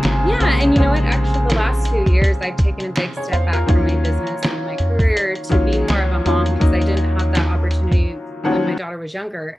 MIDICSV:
0, 0, Header, 1, 4, 480
1, 0, Start_track
1, 0, Tempo, 731707
1, 498, Time_signature, 4, 2, 24, 8
1, 5760, End_track
2, 0, Start_track
2, 0, Title_t, "Upright piano"
2, 0, Program_c, 0, 0
2, 0, Control_c, 0, 64, 127
2, 0, Note_on_c, 0, 48, 78
2, 0, Note_on_c, 0, 49, 101
2, 0, Note_on_c, 0, 56, 84
2, 0, Note_on_c, 0, 58, 80
2, 0, Note_on_c, 0, 60, 89
2, 0, Note_on_c, 0, 68, 101
2, 161, Note_off_c, 0, 56, 0
2, 163, Note_off_c, 0, 58, 0
2, 165, Note_off_c, 0, 60, 0
2, 167, Note_off_c, 0, 68, 0
2, 180, Note_off_c, 0, 49, 0
2, 262, Note_on_c, 0, 49, 86
2, 266, Note_on_c, 0, 56, 69
2, 270, Note_on_c, 0, 58, 69
2, 275, Note_on_c, 0, 60, 66
2, 279, Note_on_c, 0, 68, 84
2, 451, Note_off_c, 0, 49, 0
2, 453, Note_off_c, 0, 56, 0
2, 455, Note_off_c, 0, 58, 0
2, 457, Note_off_c, 0, 60, 0
2, 459, Note_off_c, 0, 68, 0
2, 508, Note_on_c, 0, 49, 91
2, 511, Note_on_c, 0, 56, 85
2, 516, Note_on_c, 0, 58, 78
2, 520, Note_on_c, 0, 60, 72
2, 524, Note_on_c, 0, 68, 89
2, 1243, Note_off_c, 0, 49, 0
2, 1244, Note_off_c, 0, 56, 0
2, 1247, Note_off_c, 0, 58, 0
2, 1249, Note_off_c, 0, 60, 0
2, 1251, Note_off_c, 0, 68, 0
2, 2078, Note_on_c, 0, 73, 64
2, 2082, Note_on_c, 0, 68, 51
2, 2176, Note_off_c, 0, 73, 0
2, 2178, Note_off_c, 0, 68, 0
2, 2178, Note_on_c, 0, 77, 69
2, 2182, Note_on_c, 0, 72, 63
2, 2305, Note_off_c, 0, 77, 0
2, 2307, Note_off_c, 0, 72, 0
2, 2315, Note_on_c, 0, 70, 75
2, 2319, Note_on_c, 0, 65, 56
2, 2405, Note_on_c, 0, 51, 87
2, 2409, Note_on_c, 0, 54, 72
2, 2412, Note_off_c, 0, 65, 0
2, 2412, Note_on_c, 0, 58, 80
2, 2416, Note_on_c, 0, 61, 89
2, 2421, Note_on_c, 0, 65, 96
2, 2426, Control_c, 0, 64, 0
2, 2429, Note_off_c, 0, 48, 0
2, 2541, Note_off_c, 0, 70, 0
2, 2553, Control_c, 0, 64, 127
2, 3151, Note_off_c, 0, 51, 0
2, 3153, Note_off_c, 0, 54, 0
2, 3155, Note_off_c, 0, 58, 0
2, 3157, Note_off_c, 0, 61, 0
2, 3159, Note_off_c, 0, 65, 0
2, 3604, Note_on_c, 0, 51, 92
2, 3608, Note_on_c, 0, 54, 86
2, 3612, Note_on_c, 0, 58, 78
2, 3617, Note_on_c, 0, 61, 89
2, 3620, Note_on_c, 0, 65, 95
2, 3993, Note_off_c, 0, 51, 0
2, 3995, Note_off_c, 0, 54, 0
2, 3997, Note_off_c, 0, 58, 0
2, 3999, Note_off_c, 0, 61, 0
2, 4001, Note_off_c, 0, 65, 0
2, 4096, Note_on_c, 0, 51, 81
2, 4102, Note_on_c, 0, 54, 74
2, 4106, Note_on_c, 0, 58, 73
2, 4109, Note_on_c, 0, 61, 77
2, 4113, Note_on_c, 0, 65, 87
2, 4288, Note_off_c, 0, 51, 0
2, 4291, Note_off_c, 0, 54, 0
2, 4293, Note_off_c, 0, 58, 0
2, 4294, Note_off_c, 0, 61, 0
2, 4296, Note_off_c, 0, 65, 0
2, 4326, Note_on_c, 0, 51, 86
2, 4330, Note_on_c, 0, 54, 79
2, 4335, Note_on_c, 0, 58, 91
2, 4339, Note_on_c, 0, 61, 71
2, 4343, Note_on_c, 0, 63, 86
2, 5072, Note_off_c, 0, 51, 0
2, 5074, Note_off_c, 0, 54, 0
2, 5076, Note_off_c, 0, 58, 0
2, 5078, Note_off_c, 0, 61, 0
2, 5080, Note_off_c, 0, 63, 0
2, 5534, Note_on_c, 0, 51, 89
2, 5537, Note_on_c, 0, 53, 67
2, 5541, Note_on_c, 0, 78, 84
2, 5542, Note_on_c, 0, 58, 78
2, 5546, Note_on_c, 0, 61, 88
2, 5547, Note_off_c, 0, 53, 0
2, 5551, Note_on_c, 0, 53, 90
2, 5581, Note_on_c, 0, 54, 89
2, 5760, Note_off_c, 0, 51, 0
2, 5760, Note_off_c, 0, 53, 0
2, 5760, Note_off_c, 0, 54, 0
2, 5760, Note_off_c, 0, 58, 0
2, 5760, Note_off_c, 0, 61, 0
2, 5760, Note_off_c, 0, 78, 0
2, 5760, End_track
3, 0, Start_track
3, 0, Title_t, "Analog synth bass"
3, 0, Program_c, 1, 38
3, 27, Note_on_c, 1, 32, 92
3, 231, Note_off_c, 1, 32, 0
3, 265, Note_on_c, 1, 35, 104
3, 470, Note_off_c, 1, 35, 0
3, 503, Note_on_c, 1, 34, 95
3, 1328, Note_off_c, 1, 34, 0
3, 1358, Note_on_c, 1, 36, 92
3, 1447, Note_off_c, 1, 36, 0
3, 2185, Note_on_c, 1, 40, 103
3, 2390, Note_off_c, 1, 40, 0
3, 2423, Note_on_c, 1, 39, 104
3, 2745, Note_off_c, 1, 39, 0
3, 3147, Note_on_c, 1, 41, 104
3, 3352, Note_off_c, 1, 41, 0
3, 3623, Note_on_c, 1, 34, 85
3, 3829, Note_off_c, 1, 34, 0
3, 3867, Note_on_c, 1, 37, 104
3, 4071, Note_off_c, 1, 37, 0
3, 4106, Note_on_c, 1, 40, 100
3, 4310, Note_off_c, 1, 40, 0
3, 4342, Note_on_c, 1, 39, 113
3, 5168, Note_off_c, 1, 39, 0
3, 5197, Note_on_c, 1, 41, 89
3, 5287, Note_off_c, 1, 41, 0
3, 5760, End_track
4, 0, Start_track
4, 0, Title_t, "Drums"
4, 19, Note_on_c, 9, 26, 75
4, 23, Note_on_c, 9, 42, 70
4, 33, Note_on_c, 9, 38, 99
4, 85, Note_off_c, 9, 26, 0
4, 89, Note_off_c, 9, 42, 0
4, 98, Note_off_c, 9, 38, 0
4, 265, Note_on_c, 9, 42, 64
4, 331, Note_off_c, 9, 42, 0
4, 399, Note_on_c, 9, 42, 42
4, 465, Note_off_c, 9, 42, 0
4, 498, Note_on_c, 9, 42, 77
4, 499, Note_on_c, 9, 36, 98
4, 563, Note_off_c, 9, 42, 0
4, 565, Note_off_c, 9, 36, 0
4, 632, Note_on_c, 9, 42, 30
4, 697, Note_off_c, 9, 42, 0
4, 735, Note_on_c, 9, 42, 60
4, 800, Note_off_c, 9, 42, 0
4, 880, Note_on_c, 9, 42, 36
4, 945, Note_off_c, 9, 42, 0
4, 982, Note_on_c, 9, 26, 65
4, 983, Note_on_c, 9, 42, 91
4, 995, Note_on_c, 9, 38, 98
4, 1048, Note_off_c, 9, 26, 0
4, 1049, Note_off_c, 9, 42, 0
4, 1061, Note_off_c, 9, 38, 0
4, 1215, Note_on_c, 9, 42, 58
4, 1281, Note_off_c, 9, 42, 0
4, 1353, Note_on_c, 9, 36, 92
4, 1359, Note_on_c, 9, 42, 41
4, 1419, Note_off_c, 9, 36, 0
4, 1425, Note_off_c, 9, 42, 0
4, 1454, Note_on_c, 9, 36, 93
4, 1469, Note_on_c, 9, 42, 83
4, 1520, Note_off_c, 9, 36, 0
4, 1534, Note_off_c, 9, 42, 0
4, 1591, Note_on_c, 9, 42, 31
4, 1656, Note_off_c, 9, 42, 0
4, 1698, Note_on_c, 9, 36, 79
4, 1698, Note_on_c, 9, 42, 53
4, 1764, Note_off_c, 9, 36, 0
4, 1764, Note_off_c, 9, 42, 0
4, 1837, Note_on_c, 9, 42, 49
4, 1903, Note_off_c, 9, 42, 0
4, 1940, Note_on_c, 9, 26, 82
4, 1941, Note_on_c, 9, 42, 70
4, 1950, Note_on_c, 9, 38, 98
4, 2005, Note_off_c, 9, 26, 0
4, 2007, Note_off_c, 9, 42, 0
4, 2016, Note_off_c, 9, 38, 0
4, 2186, Note_on_c, 9, 42, 56
4, 2251, Note_off_c, 9, 42, 0
4, 2317, Note_on_c, 9, 42, 47
4, 2383, Note_off_c, 9, 42, 0
4, 2418, Note_on_c, 9, 42, 77
4, 2420, Note_on_c, 9, 36, 108
4, 2483, Note_off_c, 9, 42, 0
4, 2485, Note_off_c, 9, 36, 0
4, 2551, Note_on_c, 9, 42, 33
4, 2617, Note_off_c, 9, 42, 0
4, 2655, Note_on_c, 9, 42, 52
4, 2721, Note_off_c, 9, 42, 0
4, 2800, Note_on_c, 9, 42, 35
4, 2865, Note_off_c, 9, 42, 0
4, 2904, Note_on_c, 9, 26, 75
4, 2904, Note_on_c, 9, 42, 87
4, 2916, Note_on_c, 9, 38, 104
4, 2969, Note_off_c, 9, 42, 0
4, 2970, Note_off_c, 9, 26, 0
4, 2982, Note_off_c, 9, 38, 0
4, 3138, Note_on_c, 9, 42, 57
4, 3203, Note_off_c, 9, 42, 0
4, 3274, Note_on_c, 9, 36, 94
4, 3280, Note_on_c, 9, 42, 43
4, 3340, Note_off_c, 9, 36, 0
4, 3346, Note_off_c, 9, 42, 0
4, 3390, Note_on_c, 9, 42, 88
4, 3456, Note_off_c, 9, 42, 0
4, 3512, Note_on_c, 9, 42, 30
4, 3578, Note_off_c, 9, 42, 0
4, 3619, Note_on_c, 9, 36, 85
4, 3619, Note_on_c, 9, 42, 54
4, 3684, Note_off_c, 9, 36, 0
4, 3684, Note_off_c, 9, 42, 0
4, 3757, Note_on_c, 9, 42, 53
4, 3822, Note_off_c, 9, 42, 0
4, 3860, Note_on_c, 9, 26, 85
4, 3862, Note_on_c, 9, 42, 65
4, 3871, Note_on_c, 9, 38, 104
4, 3925, Note_off_c, 9, 26, 0
4, 3927, Note_off_c, 9, 42, 0
4, 3937, Note_off_c, 9, 38, 0
4, 4105, Note_on_c, 9, 42, 66
4, 4171, Note_off_c, 9, 42, 0
4, 4237, Note_on_c, 9, 42, 47
4, 4303, Note_off_c, 9, 42, 0
4, 4338, Note_on_c, 9, 42, 73
4, 4339, Note_on_c, 9, 36, 87
4, 4403, Note_off_c, 9, 42, 0
4, 4405, Note_off_c, 9, 36, 0
4, 4470, Note_on_c, 9, 42, 34
4, 4536, Note_off_c, 9, 42, 0
4, 4572, Note_on_c, 9, 42, 59
4, 4638, Note_off_c, 9, 42, 0
4, 4719, Note_on_c, 9, 42, 42
4, 4785, Note_off_c, 9, 42, 0
4, 4822, Note_on_c, 9, 26, 72
4, 4823, Note_on_c, 9, 42, 77
4, 4835, Note_on_c, 9, 38, 97
4, 4888, Note_off_c, 9, 26, 0
4, 4888, Note_off_c, 9, 42, 0
4, 4900, Note_off_c, 9, 38, 0
4, 5057, Note_on_c, 9, 42, 52
4, 5122, Note_off_c, 9, 42, 0
4, 5193, Note_on_c, 9, 36, 92
4, 5198, Note_on_c, 9, 42, 43
4, 5258, Note_off_c, 9, 36, 0
4, 5263, Note_off_c, 9, 42, 0
4, 5760, End_track
0, 0, End_of_file